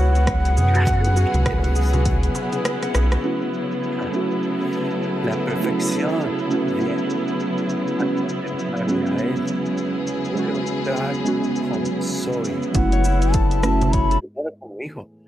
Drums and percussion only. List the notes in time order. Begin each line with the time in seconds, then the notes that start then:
0.15 closed hi-hat, shaker
0.27 kick, cross-stick, closed hi-hat, shaker
0.45 closed hi-hat, shaker
0.57 darbuka dum, shaker
0.75 closed hi-hat, darbuka tek, shaker
0.87 kick, closed hi-hat, darbuka tek, shaker
1.05 closed hi-hat, shaker
1.17 darbuka ka, shaker
1.34 closed hi-hat, darbuka ka, darbuka dum, shaker
1.46 kick, cross-stick, closed hi-hat, shaker
1.64 closed hi-hat
1.76 shaker
1.93 closed hi-hat, darbuka ka, darbuka dum, shaker
2.05 kick, closed hi-hat, shaker
2.23 closed hi-hat, shaker
2.35 darbuka tek, shaker
2.53 closed hi-hat, shaker
2.65 cross-stick, closed hi-hat, shaker
2.83 cross-stick, closed hi-hat, shaker
2.95 cross-stick, darbuka tek, shaker
3.12 cross-stick, closed hi-hat, shaker
3.24 shaker
3.42 shaker
3.54 shaker
3.71 shaker
3.83 shaker
4.01 shaker
4.13 shaker
4.31 shaker
4.43 shaker
4.61 shaker
4.73 shaker
4.91 shaker
5.03 shaker
5.32 shaker
5.50 shaker
5.62 shaker
5.79 shaker
5.91 shaker
6.08 shaker
6.21 shaker
6.39 shaker
6.51 shaker
6.68 shaker
6.80 shaker
6.98 shaker
7.10 shaker
7.28 shaker
7.40 shaker
7.58 shaker
7.69 shaker
7.88 shaker
8.00 shaker
8.17 shaker
8.29 shaker
8.47 shaker
8.59 shaker
8.77 shaker
8.88 shaker
9.06 shaker
9.18 shaker
9.36 shaker
9.48 shaker
9.66 shaker
9.78 shaker
10.07 shaker
10.25 shaker
10.37 shaker
10.55 shaker
10.67 shaker
10.84 shaker
10.96 shaker
11.14 shaker
11.26 shaker
11.44 shaker
11.56 shaker
11.74 shaker
11.85 shaker
12.03 shaker
12.15 shaker
12.33 shaker
12.45 shaker
12.63 shaker
12.75 kick, closed hi-hat, darbuka ka, darbuka tek, shaker
12.92 closed hi-hat, shaker
13.04 shaker
13.22 closed hi-hat, shaker
13.34 kick, closed hi-hat, shaker
13.51 closed hi-hat, shaker
13.63 cross-stick, shaker
13.81 closed hi-hat, darbuka ka, darbuka dum, shaker
13.93 kick, closed hi-hat, shaker
14.11 closed hi-hat, shaker